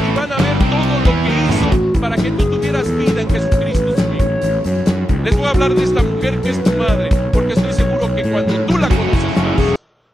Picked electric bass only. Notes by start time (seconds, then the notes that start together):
Already playing: A1
0.40 G1
0.61 C2
1.06 E2
1.29 D#2
1.51 A1
1.72 A1
1.95 A1
2.19 A1
2.40 F#1
2.64 A1
2.86 E2
3.09 A1
3.30 A1
3.52 A1
3.75 A1
3.99 A1
4.20 A1
4.43 A1
4.66 F#2
4.88 F#2
5.09 C#2
5.32 B1
5.55 B1
5.78 B1
5.99 A1
6.23 B1
6.44 F#2
6.67 B1
6.89 B1
7.11 B1
7.33 B1
7.57 B1
7.79 B1
8.02 B1
8.24 A2
8.47 A2
8.70 B1
8.91 F#1
9.13 F#1
9.37 F#1
9.59 E1